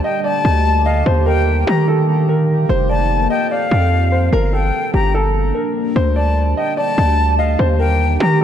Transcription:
Already playing: ambient pad D3 A3 G4
0.04 grand piano D#5, flute G5
0.24 grand piano D5, flute A5
0.45 808-style bass D2
0.86 grand piano D#5, flute F5
1.06 808-style bass D#2, ambient pad D#3 A#3, grand piano C5
1.26 grand piano A#4, flute G5
1.67 808-style bass D#3, grand piano G4, flute A#5
1.88 grand piano A4
2.29 grand piano A#4
2.69 808-style bass F1, ambient pad F3 C4 A4, grand piano C5
2.90 grand piano D5, flute A5
3.30 grand piano D#5, flute G5
3.51 grand piano D5, flute F5
3.71 808-style bass F2
4.12 grand piano C5
4.33 808-style bass G1, ambient pad G3 A#3 D4, grand piano A#4
4.53 grand piano A4, flute G5
4.94 808-style bass G1, grand piano G4, flute A#5
5.15 grand piano A4
5.55 grand piano A#4
5.96 808-style bass D2, ambient pad D3 A3 G4, grand piano C5
6.16 grand piano D5, flute A5
6.57 grand piano D#5, flute G5
6.77 grand piano D5, flute A5
6.98 808-style bass D2
7.39 grand piano D#5, flute F5
7.59 808-style bass D#2, ambient pad D#3 A#3, grand piano C5
7.79 grand piano A#4, flute G5
8.20 808-style bass D#3, grand piano G4, flute A#5

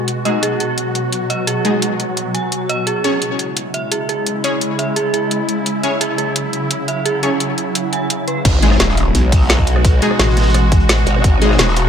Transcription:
Already playing: synth drone B2 F#4
0.08 synth drone F#3, closed hi-hat
0.25 synth stab G#3 D#4 G#4, synth bell D#5, closed hi-hat
0.43 synth bell G#4, closed hi-hat
0.60 synth bell G#4, closed hi-hat
0.78 closed hi-hat
0.95 closed hi-hat
1.12 closed hi-hat
1.30 synth bell D#5, closed hi-hat
1.47 synth bell G#4, closed hi-hat
1.65 synth stab G#3 D#4 G#4, synth bell G#4, closed hi-hat
1.82 closed hi-hat
2.00 closed hi-hat
2.17 closed hi-hat
2.34 synth bell G#5, closed hi-hat
2.52 closed hi-hat
2.69 synth bell D#5, closed hi-hat
2.87 synth drone C#3 G#3 E4, synth bell G#4, closed hi-hat
3.04 synth stab C#4 G#4 C#5, synth bell G#4, closed hi-hat
3.22 closed hi-hat
3.39 closed hi-hat
3.57 closed hi-hat
3.74 synth bell E5, closed hi-hat
3.91 synth bell G#4, closed hi-hat
4.09 synth bell G#4, closed hi-hat
4.26 closed hi-hat
4.44 synth stab C#4 G#4 C#5, closed hi-hat
4.61 closed hi-hat
4.79 synth bell E5, closed hi-hat
4.96 synth bell G#4, closed hi-hat
5.14 synth bell G#4, closed hi-hat
5.31 closed hi-hat
5.49 closed hi-hat
5.66 synth drone F#3, closed hi-hat
5.83 synth stab C#4 G#4 C#5, synth bell E5, closed hi-hat
6.01 synth bell G#4, closed hi-hat
6.18 synth bell G#4, closed hi-hat
6.36 closed hi-hat
6.53 closed hi-hat
6.71 closed hi-hat
6.88 synth bell E5, closed hi-hat
7.05 synth bell G#4, closed hi-hat
7.23 synth stab C#4 G#4 C#5, synth bell G#4, closed hi-hat
7.40 closed hi-hat
7.58 closed hi-hat
7.75 closed hi-hat
7.93 synth bell G#5, closed hi-hat
8.10 closed hi-hat
8.28 synth bell B4, closed hi-hat
8.45 wobble bass G#1, synth drone B2 G#3 F#4, kick, closed hi-hat, crash, impact
8.62 synth stab G#3 D#4 G#4, closed hi-hat
8.71 cross-stick, snare
8.79 wobble bass D#1, snare, closed hi-hat
8.89 snare
8.97 closed hi-hat
9.15 wobble bass B1, closed hi-hat
9.32 kick, closed hi-hat, open hi-hat
9.49 snare, closed hi-hat
9.58 kick, closed hi-hat
9.67 closed hi-hat
9.76 cross-stick
9.85 kick, closed hi-hat
10.02 synth stab G#3 D#4 G#4, closed hi-hat
10.11 cross-stick
10.19 wobble bass A1, snare, closed hi-hat
10.29 snare
10.37 cross-stick, snare, closed hi-hat
10.41 snare, closed hi-hat
10.45 snare, closed hi-hat
10.50 snare, closed hi-hat
10.54 cross-stick, closed hi-hat
10.72 kick, closed hi-hat
10.80 closed hi-hat
10.89 snare, closed hi-hat
10.97 closed hi-hat
11.06 wobble bass G#1, closed hi-hat
11.24 wobble bass G#1, kick, closed hi-hat
11.41 synth stab G#3 D#4 G#4, closed hi-hat
11.50 cross-stick, snare
11.58 wobble bass D#1, snare, closed hi-hat
11.68 snare
11.76 cross-stick, closed hi-hat

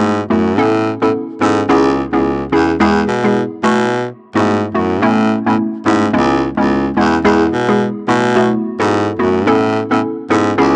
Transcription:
Already playing: baritone saxophone G#2, synth pluck A3 B3 E4 F#4
0.30 baritone saxophone F#2, synth pluck A3 B3 E4 F#4
0.58 baritone saxophone A2, synth pluck B3 C#4 E4 A4
1.02 baritone saxophone A2, synth pluck B3 C#4 E4 A4
1.41 baritone saxophone G#2, synth pluck B3 C#4 E4 A4
1.69 baritone saxophone C#2, synth pluck B3 C#4 E4 G#4
2.13 baritone saxophone C#2, synth pluck B3 C#4 E4 G#4
2.52 baritone saxophone E2, synth pluck B3 C#4 E4 G#4
2.80 baritone saxophone E2, synth pluck G#3 B3 E4 G#4
3.08 baritone saxophone B2
3.24 synth pluck G#3 B3 E4 G#4
3.63 baritone saxophone B2, synth pluck A3 B3 E4 F#4
4.35 baritone saxophone G#2, synth pluck A3 B3 E4 F#4
4.74 baritone saxophone F#2, synth pluck A3 B3 E4 F#4
5.02 baritone saxophone A2, synth pluck A3 B3 C#4 E4
5.46 baritone saxophone A2, synth pluck A3 B3 C#4 E4
5.86 baritone saxophone G#2, synth pluck A3 B3 C#4 E4
6.13 baritone saxophone C#2, synth pluck G#3 B3 C#4 E4
6.57 baritone saxophone C#2, synth pluck G#3 B3 C#4 E4
6.97 baritone saxophone E2, synth pluck G#3 B3 C#4 E4
7.25 baritone saxophone E2, synth pluck G#3 B3 E4 G#4
7.53 baritone saxophone B2
7.68 synth pluck G#3 B3 E4 G#4
8.08 baritone saxophone B2, synth pluck A3 B3 E4 F#4
8.36 synth pluck A3 B3 E4 F#4
8.80 baritone saxophone G#2, synth pluck B3 E4 F#4 A4
9.19 baritone saxophone F#2, synth pluck A3 B3 E4 F#4
9.47 baritone saxophone A2, synth pluck B3 C#4 E4 A4
9.91 baritone saxophone A2, synth pluck B3 C#4 E4 A4
10.30 baritone saxophone G#2, synth pluck B3 C#4 E4 A4
10.58 baritone saxophone C#2, synth pluck B3 C#4 E4 G#4

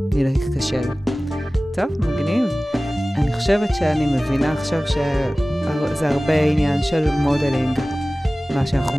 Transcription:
0.12 tine electric piano G4, kick, closed hi-hat
0.35 tine electric piano F4, kick, closed hi-hat
0.47 fingered electric bass D2
0.57 fingered electric bass G1, tonewheel organ A3 D4 G4, tine electric piano D#4, closed hi-hat
0.81 fingered electric bass G1, closed hi-hat
1.07 tine electric piano D4, snare, closed hi-hat
1.18 fingered electric bass F1
1.30 tonewheel organ A3 D4 G4, closed hi-hat
1.54 tine electric piano A4, kick, closed hi-hat
1.79 tine electric piano G4, closed hi-hat
1.89 fingered electric bass F1
2.01 fingered electric bass A#1, tonewheel organ A3 D4 G4, tine electric piano F4, kick, closed hi-hat
2.06 violin D5
2.14 fingered electric bass G2
2.26 tine electric piano D#4, snare, closed hi-hat
2.50 fingered electric bass A#1, closed hi-hat
2.73 fingered electric bass A#1, tonewheel organ A3 D4 G4, tine electric piano D4, violin F5, snare, closed hi-hat
2.96 fingered electric bass G2, closed hi-hat
3.16 violin G5
3.21 fingered electric bass A#2, tine electric piano A4, violin F5, kick, closed hi-hat
3.46 tine electric piano G4, kick, closed hi-hat
3.70 tine electric piano F4, violin G5, kick, closed hi-hat
3.80 fingered electric bass F2
3.93 fingered electric bass A#1, tine electric piano D#4, violin F5, closed hi-hat
4.17 fingered electric bass A#1, tonewheel organ A3 D4 G4, violin D#5, closed hi-hat
4.41 tine electric piano D4, violin D5, snare, closed hi-hat
4.52 fingered electric bass G1
4.65 tonewheel organ A#3 D4 G4, closed hi-hat
4.90 tine electric piano A4, violin A#4, kick, closed hi-hat
5.14 tine electric piano G4, kick, closed hi-hat
5.24 fingered electric bass G1
5.37 fingered electric bass G1, tine electric piano F4, violin D5, kick, closed hi-hat
5.49 fingered electric bass F2
5.61 tonewheel organ A3 D4 G4, tine electric piano D#4, closed hi-hat
5.85 fingered electric bass G1, snare, closed hi-hat
6.09 fingered electric bass G1, tine electric piano D4, violin F5, snare, closed hi-hat
6.34 fingered electric bass F2, tonewheel organ A3 D4 G4, closed hi-hat
6.57 fingered electric bass G2, tine electric piano A4, violin F5, kick, closed hi-hat
6.82 tine electric piano G4, kick, closed hi-hat
7.05 tonewheel organ A3 D4 G4, tine electric piano F4, violin G5, kick, closed hi-hat
7.18 fingered electric bass D2
7.30 fingered electric bass G1, tine electric piano D#4, violin A5, closed hi-hat
7.53 fingered electric bass G1, violin F5, closed hi-hat
7.76 tonewheel organ A3 D4 G4, tine electric piano D4, violin G5, snare, closed hi-hat
7.90 fingered electric bass F1
8.01 closed hi-hat
8.25 tine electric piano A4, violin F5, kick, closed hi-hat
8.49 tine electric piano G4, snare
8.61 fingered electric bass F1, floor tom
8.72 fingered electric bass D2, tonewheel organ G3 C4 F4, tine electric piano F4, violin F5, kick, closed hi-hat
8.86 fingered electric bass C3

